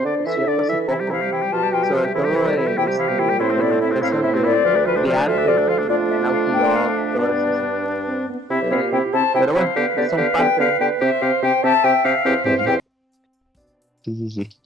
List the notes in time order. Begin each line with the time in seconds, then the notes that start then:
Already playing: C5
0.04 D3 D4 D5
0.25 E3 E4 A4 E5
0.47 D3 D4 D5
0.68 E3 E4 E5
0.89 C3 E3 E4 G4 E5
1.00 G3 G4
1.10 E3 E4 F5
1.21 G3 G4
1.32 E3 E4 G5
1.42 G3 G4
1.52 B2 F3 F4 A5
1.63 G3 G4
1.72 F3 F4 G5
1.84 G3 G4
1.94 F3 F4 E5
2.04 G3 G4
2.15 C3 E3 E4 A4
2.25 G3 G4
2.35 E3 E4 C5
2.46 G3 G4 D5
2.57 E3 E4 E5
2.67 G3 G4
2.77 C3 E3 E4 G4 G5
2.88 G3 G4
2.97 E3 E4 F5
3.08 G3 G4
3.19 E3 E4 G5
3.29 G3 G4
3.39 A2 C4 E4 A4 C5
3.50 A3 C4
3.60 C4 E4 D5
3.71 A3 C4
3.81 C4 E4 E5
3.91 A3 C4
4.02 A2 C4 E4 C5 F5
4.12 A3 C4
4.23 C4 E4 E5
4.33 A3 C4
4.44 C4 E4 D5
4.54 A3 C4
4.64 D2 F3 F4 B4
4.75 A3 D4
4.86 F3 F4 B4
4.96 A3 D4 C5
5.06 F3 F4 D5
5.16 A3 D4
5.26 D2 F3 F4 A4 E5
5.37 A3 D4
5.47 F3 F4 D5
5.58 A3 D4
5.68 F3 F4 F5
5.78 A3 D4
5.89 F2 A3 D4 F4 D5
6.10 E5
6.32 F5
6.53 D4 G5
6.74 F5
6.97 E5
7.18 G2 B3 D4 B4 D5
7.85 D4
8.08 C4
8.29 B3
8.50 C3 C4 E4 G4 E5
8.71 C3 C4 E4 F5
8.92 C3 C4 E4 G5
9.13 C3 C4 E4 C5 A5
9.34 C3 C4 E4 G5
9.55 C3 C4 E4 F5
9.76 D3 B3 G4 B4
9.97 D3 B3 G4 D5
10.07 E5
10.17 D3 B3 G4 F5
10.38 D3 B3 G4 G5
10.59 D3 B3 G4 F5
10.80 D3 B3 G4 G5
11.01 C3 C4 G4 C5 E5
11.22 C3 C4 G4 F5
11.43 C3 C4 G4 G5
11.63 C3 C4 G4 E5 A5
11.84 C3 C4 G4 G5
12.04 C3 C4 G4 F5
12.25 E2 C4 G4 C5
12.45 E2 C4 G4 E5
12.57 F5
12.66 E2 C4 G4 G5